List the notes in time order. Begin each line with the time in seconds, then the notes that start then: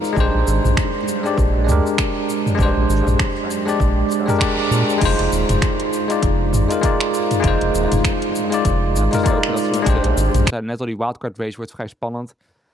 Already playing: G#3 D#4 F4 A#4 D5
0.04 shaker
0.13 A#1 G#3 D4, kick
0.17 G4 C5, shaker
0.34 A#1
0.47 G#1, shaker
0.64 A#1, mid tom, shaker
0.77 finger snap, kick, shaker
1.08 shaker
1.23 G#3 D4 G4 D5, shaker
1.38 A#1, kick, shaker
1.64 D2 G#3 D4, mid tom
1.69 G4 A#4, shaker
1.86 shaker
1.98 finger snap, kick, shaker
2.29 shaker
2.46 mid tom, shaker
2.55 A#1 G#3 D4, kick
2.60 G4 C5, shaker
2.76 A#1
2.89 G#1, shaker
3.06 A#1, mid tom, shaker
3.19 finger snap, kick, shaker
3.51 shaker
3.65 G#3 D4 G4 D5, shaker
3.80 A#1, kick, shaker
4.11 shaker
4.26 G#3 D4 G4 A#4, mid tom, shaker
4.39 G#3 D4 G4 D5, finger snap, kick, shaker
4.71 A#2, shaker
4.89 shaker
4.98 F1 G#3 D#4, kick, closed hi-hat, crash
5.02 F4 C5, shaker
5.19 F1, closed hi-hat
5.31 D#1, shaker
5.49 F1, closed hi-hat, mid tom, shaker
5.62 finger snap, kick, closed hi-hat, shaker
5.80 closed hi-hat
5.93 shaker
6.08 G#3 D#4 F4 D5, closed hi-hat, shaker
6.22 F1, kick, closed hi-hat, shaker
6.53 G#1, mid tom, shaker
6.68 G#3 D#4 F4 A#4, closed hi-hat, shaker
6.81 G#3 D#4 F4 D5, kick, closed hi-hat, shaker
7.00 finger snap
7.14 shaker
7.31 closed hi-hat, mid tom, shaker
7.40 F1 G#3 D#4, kick, closed hi-hat
7.45 F4 C5, shaker
7.61 F1, closed hi-hat
7.74 D#1, shaker
7.92 F1, closed hi-hat, mid tom, shaker
8.04 finger snap, kick, closed hi-hat, shaker
8.22 closed hi-hat
8.36 shaker
8.50 G#3 D#4 F4 D5, closed hi-hat, shaker
8.65 F1, kick, closed hi-hat, shaker
8.95 G#1, shaker
9.11 G#3 D#4 F4 A#4, closed hi-hat, mid tom, shaker
9.23 G#3 D#4 F4 D5, kick, closed hi-hat, shaker
9.43 finger snap
9.57 shaker
9.74 closed hi-hat, shaker
9.82 A#1 G#3 D4, kick
9.86 G4 C5, closed hi-hat, shaker
10.04 A#1, closed hi-hat
10.16 G#1, shaker
10.34 A#1, closed hi-hat, mid tom, shaker
10.47 finger snap, kick, closed hi-hat